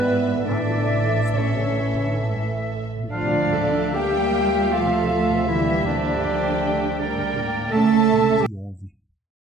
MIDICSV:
0, 0, Header, 1, 12, 480
1, 0, Start_track
1, 0, Key_signature, -1, "minor"
1, 0, Tempo, 883652
1, 257, Time_signature, 3, 2, 24, 8
1, 1220, Tempo, 853485
1, 2180, Tempo, 758534
1, 4100, Tempo, 727273
1, 5075, End_track
2, 0, Start_track
2, 0, Title_t, "Flute"
2, 0, Program_c, 0, 73
2, 0, Note_on_c, 0, 74, 57
2, 258, Note_on_c, 0, 76, 54
2, 266, Note_off_c, 0, 74, 0
2, 738, Note_off_c, 0, 76, 0
2, 741, Note_on_c, 0, 76, 50
2, 1489, Note_off_c, 0, 76, 0
2, 1712, Note_on_c, 0, 74, 66
2, 2179, Note_on_c, 0, 79, 77
2, 2189, Note_off_c, 0, 74, 0
2, 2669, Note_on_c, 0, 77, 65
2, 2679, Note_off_c, 0, 79, 0
2, 3149, Note_off_c, 0, 77, 0
2, 3153, Note_on_c, 0, 76, 72
2, 3380, Note_off_c, 0, 76, 0
2, 3384, Note_on_c, 0, 74, 70
2, 4322, Note_off_c, 0, 74, 0
2, 4575, Note_on_c, 0, 81, 88
2, 5054, Note_on_c, 0, 79, 75
2, 5064, Note_off_c, 0, 81, 0
2, 5075, Note_off_c, 0, 79, 0
2, 5075, End_track
3, 0, Start_track
3, 0, Title_t, "Violin section"
3, 0, Program_c, 1, 48
3, 15, Note_on_c, 1, 76, 54
3, 253, Note_off_c, 1, 76, 0
3, 260, Note_on_c, 1, 76, 58
3, 1563, Note_off_c, 1, 76, 0
3, 1706, Note_on_c, 1, 74, 66
3, 2156, Note_off_c, 1, 74, 0
3, 2178, Note_on_c, 1, 79, 85
3, 2674, Note_off_c, 1, 79, 0
3, 2684, Note_on_c, 1, 77, 66
3, 3156, Note_off_c, 1, 77, 0
3, 3162, Note_on_c, 1, 76, 66
3, 3393, Note_off_c, 1, 76, 0
3, 3393, Note_on_c, 1, 74, 74
3, 4346, Note_off_c, 1, 74, 0
3, 4580, Note_on_c, 1, 81, 88
3, 5031, Note_off_c, 1, 81, 0
3, 5075, End_track
4, 0, Start_track
4, 0, Title_t, "Violin section"
4, 0, Program_c, 2, 48
4, 0, Note_on_c, 2, 76, 58
4, 249, Note_off_c, 2, 76, 0
4, 255, Note_on_c, 2, 76, 57
4, 1561, Note_off_c, 2, 76, 0
4, 1712, Note_on_c, 2, 77, 63
4, 3129, Note_off_c, 2, 77, 0
4, 3153, Note_on_c, 2, 76, 57
4, 3622, Note_on_c, 2, 79, 61
4, 3625, Note_off_c, 2, 76, 0
4, 4091, Note_off_c, 2, 79, 0
4, 4099, Note_on_c, 2, 79, 66
4, 4572, Note_off_c, 2, 79, 0
4, 4578, Note_on_c, 2, 76, 64
4, 5045, Note_off_c, 2, 76, 0
4, 5053, Note_on_c, 2, 76, 68
4, 5075, Note_off_c, 2, 76, 0
4, 5075, End_track
5, 0, Start_track
5, 0, Title_t, "Oboe"
5, 0, Program_c, 3, 68
5, 0, Note_on_c, 3, 71, 66
5, 89, Note_off_c, 3, 71, 0
5, 252, Note_on_c, 3, 74, 71
5, 744, Note_on_c, 3, 73, 52
5, 752, Note_off_c, 3, 74, 0
5, 1219, Note_off_c, 3, 73, 0
5, 1710, Note_on_c, 3, 77, 73
5, 1942, Note_on_c, 3, 76, 65
5, 1951, Note_off_c, 3, 77, 0
5, 4098, Note_off_c, 3, 76, 0
5, 4102, Note_on_c, 3, 74, 70
5, 4582, Note_on_c, 3, 76, 87
5, 4591, Note_off_c, 3, 74, 0
5, 5075, Note_off_c, 3, 76, 0
5, 5075, End_track
6, 0, Start_track
6, 0, Title_t, "Clarinet"
6, 0, Program_c, 4, 71
6, 0, Note_on_c, 4, 71, 66
6, 85, Note_off_c, 4, 71, 0
6, 250, Note_on_c, 4, 74, 64
6, 741, Note_on_c, 4, 73, 51
6, 750, Note_off_c, 4, 74, 0
6, 1218, Note_off_c, 4, 73, 0
6, 1698, Note_on_c, 4, 62, 81
6, 2172, Note_on_c, 4, 67, 92
6, 2181, Note_off_c, 4, 62, 0
6, 2666, Note_on_c, 4, 65, 77
6, 2675, Note_off_c, 4, 67, 0
6, 3142, Note_off_c, 4, 65, 0
6, 3146, Note_on_c, 4, 64, 79
6, 3389, Note_on_c, 4, 62, 83
6, 3398, Note_off_c, 4, 64, 0
6, 4344, Note_off_c, 4, 62, 0
6, 4572, Note_on_c, 4, 69, 91
6, 5039, Note_on_c, 4, 67, 91
6, 5049, Note_off_c, 4, 69, 0
6, 5075, Note_off_c, 4, 67, 0
6, 5075, End_track
7, 0, Start_track
7, 0, Title_t, "French horn section"
7, 0, Program_c, 5, 60
7, 0, Note_on_c, 5, 59, 76
7, 247, Note_on_c, 5, 62, 86
7, 248, Note_off_c, 5, 59, 0
7, 730, Note_off_c, 5, 62, 0
7, 741, Note_on_c, 5, 61, 60
7, 1218, Note_off_c, 5, 61, 0
7, 1704, Note_on_c, 5, 53, 72
7, 2155, Note_off_c, 5, 53, 0
7, 2179, Note_on_c, 5, 58, 78
7, 2670, Note_on_c, 5, 57, 64
7, 2675, Note_off_c, 5, 58, 0
7, 3140, Note_off_c, 5, 57, 0
7, 3148, Note_on_c, 5, 55, 74
7, 3381, Note_off_c, 5, 55, 0
7, 3398, Note_on_c, 5, 53, 71
7, 4349, Note_off_c, 5, 53, 0
7, 4589, Note_on_c, 5, 61, 83
7, 5036, Note_off_c, 5, 61, 0
7, 5075, End_track
8, 0, Start_track
8, 0, Title_t, "Viola section"
8, 0, Program_c, 6, 48
8, 0, Note_on_c, 6, 71, 54
8, 244, Note_on_c, 6, 69, 57
8, 256, Note_off_c, 6, 71, 0
8, 1555, Note_off_c, 6, 69, 0
8, 1706, Note_on_c, 6, 65, 64
8, 1707, Note_on_c, 6, 57, 59
8, 1925, Note_off_c, 6, 65, 0
8, 1938, Note_on_c, 6, 69, 64
8, 2156, Note_off_c, 6, 57, 0
8, 2177, Note_off_c, 6, 69, 0
8, 2177, Note_on_c, 6, 67, 62
8, 2178, Note_on_c, 6, 58, 60
8, 2430, Note_off_c, 6, 67, 0
8, 2442, Note_on_c, 6, 65, 60
8, 2674, Note_off_c, 6, 58, 0
8, 2677, Note_on_c, 6, 69, 57
8, 2679, Note_on_c, 6, 57, 62
8, 2680, Note_off_c, 6, 65, 0
8, 2917, Note_off_c, 6, 57, 0
8, 2924, Note_on_c, 6, 57, 61
8, 3152, Note_off_c, 6, 57, 0
8, 3153, Note_off_c, 6, 69, 0
8, 3164, Note_on_c, 6, 58, 59
8, 3165, Note_on_c, 6, 67, 63
8, 3621, Note_off_c, 6, 58, 0
8, 3630, Note_on_c, 6, 58, 66
8, 3861, Note_off_c, 6, 58, 0
8, 3867, Note_on_c, 6, 57, 67
8, 4088, Note_off_c, 6, 67, 0
8, 4102, Note_off_c, 6, 57, 0
8, 4104, Note_on_c, 6, 55, 69
8, 4108, Note_on_c, 6, 70, 62
8, 4345, Note_off_c, 6, 55, 0
8, 4353, Note_on_c, 6, 58, 69
8, 4586, Note_off_c, 6, 70, 0
8, 4587, Note_off_c, 6, 58, 0
8, 4590, Note_on_c, 6, 69, 68
8, 4593, Note_on_c, 6, 57, 70
8, 4821, Note_off_c, 6, 57, 0
8, 4829, Note_on_c, 6, 57, 68
8, 5054, Note_off_c, 6, 69, 0
8, 5075, Note_off_c, 6, 57, 0
8, 5075, End_track
9, 0, Start_track
9, 0, Title_t, "Bassoon"
9, 0, Program_c, 7, 70
9, 0, Note_on_c, 7, 52, 58
9, 257, Note_off_c, 7, 52, 0
9, 260, Note_on_c, 7, 52, 57
9, 737, Note_off_c, 7, 52, 0
9, 742, Note_on_c, 7, 52, 60
9, 1490, Note_off_c, 7, 52, 0
9, 5075, End_track
10, 0, Start_track
10, 0, Title_t, "Cello section"
10, 0, Program_c, 8, 48
10, 0, Note_on_c, 8, 44, 59
10, 241, Note_off_c, 8, 44, 0
10, 249, Note_on_c, 8, 45, 60
10, 1557, Note_off_c, 8, 45, 0
10, 1706, Note_on_c, 8, 50, 73
10, 2156, Note_off_c, 8, 50, 0
10, 2178, Note_on_c, 8, 55, 83
10, 2674, Note_off_c, 8, 55, 0
10, 2675, Note_on_c, 8, 53, 65
10, 3150, Note_on_c, 8, 52, 74
10, 3152, Note_off_c, 8, 53, 0
10, 3384, Note_on_c, 8, 50, 68
10, 3387, Note_off_c, 8, 52, 0
10, 4341, Note_off_c, 8, 50, 0
10, 4583, Note_on_c, 8, 57, 97
10, 5033, Note_off_c, 8, 57, 0
10, 5075, End_track
11, 0, Start_track
11, 0, Title_t, "Timpani"
11, 0, Program_c, 10, 47
11, 3150, Note_on_c, 10, 50, 69
11, 3836, Note_off_c, 10, 50, 0
11, 5075, End_track
12, 0, Start_track
12, 0, Title_t, "Double bass section"
12, 0, Program_c, 11, 48
12, 0, Note_on_c, 11, 32, 59
12, 246, Note_off_c, 11, 32, 0
12, 256, Note_on_c, 11, 33, 58
12, 1561, Note_off_c, 11, 33, 0
12, 1709, Note_on_c, 11, 38, 64
12, 4557, Note_off_c, 11, 38, 0
12, 4579, Note_on_c, 11, 37, 75
12, 5075, Note_off_c, 11, 37, 0
12, 5075, End_track
0, 0, End_of_file